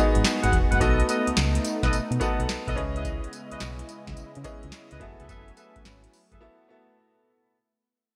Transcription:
Already playing: G#3 B3 D#4 F#4 G#4 D#5
0.15 G#1, closed hi-hat
0.24 snare, clap, closed hi-hat, tambourine
0.43 G#1 G#4 B4 F#5, closed hi-hat
0.52 E1, kick, closed hi-hat
0.71 F#1 G#4 B4 F#5, closed hi-hat
0.80 B1 A3 B3 D#4 F#4 A4 B4 D#5, kick, closed hi-hat, tambourine
1.00 closed hi-hat
1.08 A4 B4 D#5, closed hi-hat, tambourine
1.27 C#2, closed hi-hat
1.37 C#2, snare, clap, closed hi-hat, tambourine
1.55 closed hi-hat
1.65 closed hi-hat, tambourine
1.83 B1 A4 B4 D#5, kick, snare, closed hi-hat
1.93 B2, closed hi-hat, tambourine
2.11 B2, closed hi-hat
2.20 B3 D#4 F#4 A4 B4 D#5 F#5, kick, closed hi-hat, tambourine
2.39 B1, closed hi-hat
2.49 snare, clap, closed hi-hat, tambourine
2.67 B1 A4 B4 D#5, kick, closed hi-hat
2.75 C#2 C#3 G#3 B3 C#4 E4 G#4 B4 D#5, kick, closed hi-hat
2.95 E4 B4 D#5, closed hi-hat
3.05 kick, closed hi-hat, tambourine
3.24 closed hi-hat
3.33 closed hi-hat, tambourine
3.51 B1 E4 B4 D#5, closed hi-hat
3.60 B1, snare, clap, closed hi-hat, tambourine
3.79 closed hi-hat
3.89 closed hi-hat, tambourine
4.07 C#2, kick, snare, closed hi-hat
4.17 C#3, closed hi-hat, tambourine
4.35 C#3, closed hi-hat
4.44 C#4 E4 G#4 B4 D#5, kick, closed hi-hat, tambourine
4.63 C#2, closed hi-hat
4.72 snare, clap, closed hi-hat, tambourine
4.91 C#2 E4 B4 D#5, closed hi-hat
5.00 F#1 F#3 A3 B3 C#4 F#4 G#4 A4 B4 E5 G#5, kick, closed hi-hat
5.19 C#2 G#4 A4 B4 E5, closed hi-hat
5.28 F#1 G#4 A4 B4 E5, kick, closed hi-hat, tambourine
5.48 closed hi-hat
5.57 G#4 A4 B4 E5, closed hi-hat, tambourine
5.76 G#1, kick, closed hi-hat
5.85 G#1, snare, clap, closed hi-hat, tambourine
6.04 closed hi-hat
6.13 open hi-hat, tambourine
6.31 F#1 G#4 A4 B4 E5, kick, closed hi-hat
6.41 A3 B3 E4 F#4 A4 E5
6.69 B3 E4 F#4 A4 E5

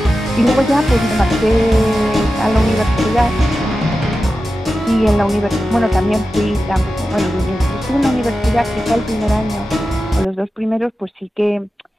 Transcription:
Already playing: G#2 D#3 G#3 C4 D#4 G#4
0.05 G#1 G#2 D#3 G#3 C4 D#4 G#4, kick, open hi-hat
0.25 G#1 G#3 C4 D#4 G#4, open hi-hat
0.46 G#1 G#2 D#3 G#3 C4 D#4 G#4, snare, open hi-hat
0.67 C2 G#3 C4 D#4 G#4, open hi-hat
0.79 snare
0.87 C#1 C#2 G#2 C#3 F3 G#3 C#4 F4, kick, open hi-hat
1.09 C#1 C#3 G#3 C#4 F4, open hi-hat
1.20 kick
1.29 C#1 C#2 G#2 C#3 F3 G#3 C#4 F4, snare, open hi-hat
1.50 C#1 G#2 C#3 G#3 C#4 F4, kick, open hi-hat
1.54 C#2
1.71 C#1 C#3 F3 G#3 C#4 F4, kick, open hi-hat
1.93 C#1 C#3 G#3 C#4 F4, open hi-hat
2.14 C#1 C#2 G#2 C#3 F3 G#3 C#4 F4, snare, open hi-hat
2.24 kick
2.33 C#1 C#3 G#3 C#4 F4, open hi-hat
2.55 F#1 F#2 C#3 F#3 A#3 C#4 F#4, kick, open hi-hat
2.76 F#3 A#3 C#4 F#4, open hi-hat
2.87 kick
2.96 F#1 F#2 C#3 F#3 A#3 C#4 F#4, snare, open hi-hat
3.18 D#1 F#2 C#3 F#3 A#3 C#4 F#4, kick, open hi-hat
3.39 C#1 C#2 G#2 C#3 F3 G#3 C#4 F4, kick, snare
3.50 snare
3.59 C#1 C#3 G#3 C#4 F4, high tom
3.71 high tom
3.81 C#1 C#2 G#2 C#3 F3 G#3 C#4 F4, mid tom
3.92 mid tom
4.02 C#1 C#2 G#2 C#3 G#3 C#4 F4, floor tom
4.13 floor tom
4.22 F#1 F#2 C#3 F#3 A#3 C#4 F#4, kick, closed hi-hat
4.43 F#1 F#2 C#3 F#3 A#3 C#4 F#4, closed hi-hat
4.63 F#1 F#2 C#3 F#3 A#3 C#4, snare, closed hi-hat
4.67 E4
4.85 C#1 F#2 C#3 F#3 A#3 C#4 F#4, closed hi-hat
5.05 F#1 F#2 C#3 F#3 A#3 C#4 F#4, kick, closed hi-hat
5.10 C#4
5.27 F#1 F#2 C#3 F#3 A#3 C#4 F#4, closed hi-hat
5.49 F#1 F#2 C#3 F#3 A#3 C#4, snare, closed hi-hat
5.69 F#2 C#3 F#3 A#3 C#4 F#4, closed hi-hat
5.90 F#1 F#2 C#3 F#3 A#3 C#4 F#4, kick, closed hi-hat
6.12 F#1 F#2 C#3 F#3 A#3 C#4 F#4, closed hi-hat
6.33 F#1 F#2 C#3 F#3 A#3 C#4 F#4, snare, closed hi-hat
6.55 C#1 F#2 C#3 F#3 A#3 C#4 F#4, kick, closed hi-hat
6.76 F#1 F#2 C#3 F#3 A#3 C#4 F#4, kick, closed hi-hat
6.96 F#1 F#2 C#3 F#3 A#3 C#4 F#4, closed hi-hat
7.00 E4
7.08 snare
7.18 F#1 F#2 C#3 F#3 A#3 C#4 F#4, snare, closed hi-hat
7.39 F#2 C#3 F#3 A#3 C#4 F#4, kick, closed hi-hat
7.59 C#1 C#2 G#2 C#3 F3 G#3 C#4 D#4 F4, kick, closed hi-hat
7.80 C#1 C#2 G#2 C#3 G#3 B3 D#4 F4, closed hi-hat
8.01 C#1 C#2 G#2 C#3 F3 G#3 D#4, snare, closed hi-hat
8.23 G#1 C#2 G#2 C#3 G#3 D#4 F4, closed hi-hat
8.43 C#1 C#2 G#2 C#3 F3 G#3 D#4 F4, kick, closed hi-hat
8.64 C#1 C#2 G#2 C#3 G#3 D#4 F4, closed hi-hat
8.76 snare
8.84 C#1 C#2 G#2 C#3 F3 G#3 D#4 F4, snare, closed hi-hat
9.04 C#2 G#2 C#3 G#3 D#4 F4, closed hi-hat
9.19 snare
9.26 C#1 C#2 G#2 C#3 F3 G#3 D#4 F4, kick, closed hi-hat
9.47 C#1 C#2 G#2 C#3 G#3 D#4 F4, closed hi-hat
9.70 C#1 C#2 G#2 C#3 F3 G#3 D#4 E4 F4, snare, closed hi-hat
9.90 G#1 C#2 G#2 C#3 G#3 D#4 F4, kick, closed hi-hat
10.11 C#1 C#2 G#2 C#3 F3 G#3 D#4 E4 F4, kick, closed hi-hat

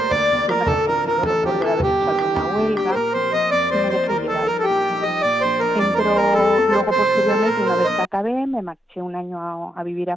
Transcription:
Already playing: G1 A3 A#3 G4 C5
0.10 D2 D5, bodhran
0.31 A3 A#3 G4, bodhran
0.49 A3 A#3 G4 A#4, bodhran
0.66 D1 D2 A4, bodhran
0.77 bodhran
0.87 C4 D4 F4 A#4, bodhran
1.07 C4 D4 F4 A#4
1.23 A1 A4, bodhran
1.44 C4 D4 F4 G4, bodhran
1.62 C4 D4 F4 A4, bodhran
1.80 G1 G2 G4, bodhran
1.91 bodhran
2.00 G3 A#3 D4, bodhran
2.18 G3 A#3 D4, bodhran
2.36 D2, bodhran
2.57 G3 A#3 D4, bodhran
2.75 G3 A#3 D4 G4, bodhran
2.91 A#4 C5
2.95 A#2
3.13 F3 A#3 C4 C5
3.32 F3 A#3 C4 D#5
3.51 F2 D5
3.71 F3 A#3 C4 C5
3.90 F3 A#3 C4 C5
4.08 D#2 A#4
4.28 F3 G3 D#4 A4
4.46 F3 G3 A#4
4.50 D#4
4.59 A4
4.64 G4
4.69 A#1
4.89 F3 G3 D#4
5.02 F3 G3 D#5
5.07 D#4
5.22 A#2 D5
5.41 F3 A#3 D4 C5
5.60 F3 A#3 D4 A#4
5.78 F2 D5
5.93 A#4 D5
5.99 F3 A#3 D4 C5
6.17 F3 A#3 D4 A#4
6.34 F2 A4
6.57 F3 A3 C4
6.72 C5
6.76 F3 A3 C4
6.91 C5
6.96 C2
7.15 F3 A3 C4
7.28 A4
7.32 F3 A3 C4
7.45 A#4
7.50 A#2 A#4
7.66 F3 C5
7.70 A#3 D4
7.84 F3 A#3 D#5
7.89 D4

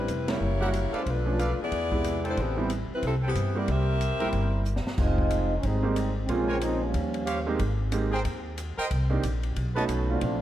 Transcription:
Already playing: G3 C4 E4 B4
0.08 F1, hi-hat pedal, ride
0.28 G3 A#3 C#4 E4 G4 C#5, snare, ride
0.40 F#1
0.60 G3 A#3 C#4 F#4 G4 A#4 E5 F#5
0.73 hi-hat pedal, ride
0.92 A4 B4 C5 D5 F5, muted upright bass stroke, ride
0.97 G#3 C#4 E4
1.06 B1 A3 D4 F4 B4, kick, ride
1.26 F3 A3 C#4 D4
1.38 A4 B4 D5 F5, hi-hat pedal, ride
1.59 B3 G#4 D5, muted upright bass stroke
1.63 E4
1.72 E2, kick, ride
1.91 C3 G#3 B3 E4, kick
2.04 hi-hat pedal, ride
2.24 A4 B4 C5 G5, ride
2.29 G#3 D4 E4 C5
2.37 A1 B3, kick, ride
2.41 E3 C4 G4
2.57 G3 B3 C4 E4
2.70 hi-hat pedal, ride
2.90 C4 E4, muted upright bass stroke
2.94 G3 B4
3.03 C2 G3 C4 E4 A4, kick, ride
3.22 A4 B4 C5 G5
3.26 E3 B3 C4 G4
3.35 G2, hi-hat pedal, ride
3.55 G3 A#3 B3 C4 E4 G4 D5
3.68 C2 C4 G4 A#4 E5, kick, ride
4.01 hi-hat pedal, ride
4.11 E2
4.20 A#1 G3 A#3 C4 E4 A#4 C5 E5 G5, ride
4.33 G1, kick, ride
4.65 hi-hat pedal
4.76 snare
4.85 muted upright bass stroke, snare
4.98 F1 G#3 C4 D#4 F4, kick, snare, crash
5.18 kick
5.31 hi-hat pedal, ride
5.58 C#4
5.63 G#1 G3 G#3 C4 D#4, kick, ride
5.82 G#3 A#3 C4 D#4 G4
5.96 hi-hat pedal, ride
6.26 A#1 G#3 A#3 C4, kick, ride
6.30 C3 F3 G#3 C#4 F4
6.49 C#3 F3 G#3 C4 A#4 C5 C#5 G#5
6.61 F3 G#3 C4 D#4, hi-hat pedal, ride
6.84 F3 G3 A#3 C#4
6.94 D#2, kick, ride
7.14 ride
7.26 G4 C5 C#5 F5, hi-hat pedal, ride
7.46 G#3 A#3 C4 D#4 G4
7.59 G#1, kick, ride
7.92 G#3 A#3 C4 D#4 G4, hi-hat pedal, ride
8.12 G#4 A#4 C5 G5
8.25 D#2, kick, ride
8.58 hi-hat pedal, ride
8.78 A#4 C5 D#5 G5, muted upright bass stroke
8.91 C2, kick, ride
9.10 A#3 C4 D4 D#4 G4
9.23 A#1, hi-hat pedal, ride
9.43 ride
9.56 B1, kick, ride
9.75 A3 B3 C#4 D#4 F#4 B4 C#5 D#5 A5
9.88 B1, hi-hat pedal, ride
10.10 A3 C4 D4 F4
10.21 A#1, kick, ride

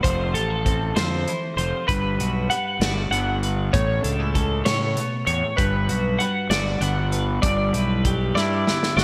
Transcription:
0.03 F1 F3 C5, kick, closed hi-hat
0.34 A1 G4 A4, closed hi-hat
0.50 A4
0.65 C4 A4, kick, closed hi-hat
0.96 F2 D3 C5, snare, closed hi-hat
1.28 E3, closed hi-hat
1.57 F1 F3 C5, closed hi-hat
1.88 G1 G2 B4, kick, closed hi-hat
2.19 B1 F#4, closed hi-hat
2.50 G3 B4 F#5, closed hi-hat
2.80 G1 F#4 D5, snare, closed hi-hat
3.10 G1 D3 B3 F#5, closed hi-hat
3.43 B4, closed hi-hat
3.73 A1 A2 C#5, kick, closed hi-hat
4.03 C#2 D4 A4, closed hi-hat
4.20 E4
4.34 A3 A4, kick, closed hi-hat
4.65 A2 C#3 C#5, snare, closed hi-hat
4.95 B2, closed hi-hat
5.26 E2 A2 C#5, closed hi-hat
5.57 G1 G2 B4, kick, closed hi-hat
5.88 B1 F#4, closed hi-hat
6.19 G3 B4 F#5, closed hi-hat
6.50 G1 F#4 D5, snare, closed hi-hat
6.80 G1 D3 B3 F#5, closed hi-hat
7.12 B4, closed hi-hat
7.42 G1 G2 D5, kick, closed hi-hat
7.73 B1 E4 B4, closed hi-hat
8.05 G3 G4, kick, closed hi-hat
8.35 G2 E4 D5, snare
8.67 D3 B3, snare
8.83 snare
8.97 G1 F#4 G4 D5, snare

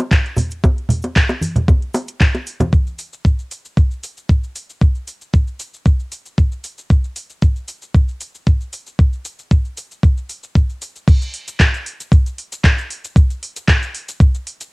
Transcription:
0.12 kick, clap, closed hi-hat, cabasa
0.26 closed hi-hat
0.37 open hi-hat, high bongo, low conga, cabasa
0.51 closed hi-hat, cabasa
0.64 kick, closed hi-hat, high bongo, cabasa
0.78 closed hi-hat
0.89 open hi-hat, low conga, cabasa
1.02 closed hi-hat, high bongo, cabasa
1.16 kick, clap, closed hi-hat, cabasa
1.29 closed hi-hat, high bongo
1.41 open hi-hat, high conga, cabasa
1.56 closed hi-hat, low conga, cabasa
1.68 kick, closed hi-hat, high bongo, cabasa
1.82 closed hi-hat
1.94 open hi-hat, high bongo, cabasa
2.08 closed hi-hat, cabasa
2.20 kick, clap, closed hi-hat, cabasa
2.35 closed hi-hat, high bongo
2.47 open hi-hat, cabasa
2.60 closed hi-hat, high bongo, high conga, low conga, cabasa
2.73 kick, shaker
2.87 shaker
2.99 open hi-hat, shaker
3.13 shaker
3.25 kick, shaker
3.39 shaker
3.51 open hi-hat, shaker
3.65 shaker
3.77 kick, shaker
3.91 shaker
4.03 open hi-hat, shaker
4.17 shaker
4.29 kick, shaker
4.44 shaker
4.56 open hi-hat, shaker
4.70 shaker
4.82 kick, shaker
4.95 shaker
5.08 open hi-hat, shaker
5.21 shaker
5.34 kick, shaker
5.47 shaker
5.60 open hi-hat, shaker
5.74 shaker
5.86 kick, shaker
6.00 shaker
6.12 open hi-hat, shaker
6.26 shaker
6.38 kick, shaker
6.52 shaker
6.64 open hi-hat, shaker
6.78 shaker
6.90 kick, shaker
7.04 shaker
7.16 open hi-hat, shaker
7.30 shaker
7.42 kick, shaker
7.56 shaker
7.68 open hi-hat, shaker
7.82 shaker
7.95 kick, shaker
8.08 shaker
8.21 open hi-hat, shaker
8.35 shaker
8.47 kick, shaker
8.61 shaker
8.73 open hi-hat, shaker
8.86 shaker
8.99 kick, shaker
9.13 shaker
9.25 open hi-hat, shaker
9.39 shaker
9.51 kick, shaker
9.65 shaker
9.77 open hi-hat, shaker
9.91 shaker
10.03 kick, shaker
10.18 shaker
10.30 open hi-hat, shaker
10.43 shaker
10.55 kick, shaker
10.70 shaker
10.82 open hi-hat, shaker
10.96 shaker
11.08 kick, closed hi-hat, crash, shaker
11.22 closed hi-hat, shaker
11.34 open hi-hat
11.48 closed hi-hat, shaker
11.60 kick, clap, closed hi-hat, shaker
11.74 closed hi-hat, shaker
11.86 open hi-hat
12.00 closed hi-hat, shaker
12.12 kick, closed hi-hat, shaker
12.26 closed hi-hat, shaker
12.38 open hi-hat
12.52 closed hi-hat, shaker
12.64 kick, clap, closed hi-hat, shaker
12.78 closed hi-hat, shaker
12.90 open hi-hat
13.05 closed hi-hat, shaker
13.16 kick, closed hi-hat, shaker
13.30 closed hi-hat, shaker
13.43 open hi-hat
13.56 closed hi-hat, shaker
13.68 kick, clap, closed hi-hat, shaker
13.83 closed hi-hat, shaker
13.95 open hi-hat
14.09 closed hi-hat, shaker
14.20 kick, closed hi-hat, shaker
14.35 closed hi-hat, shaker
14.47 open hi-hat
14.61 closed hi-hat, shaker

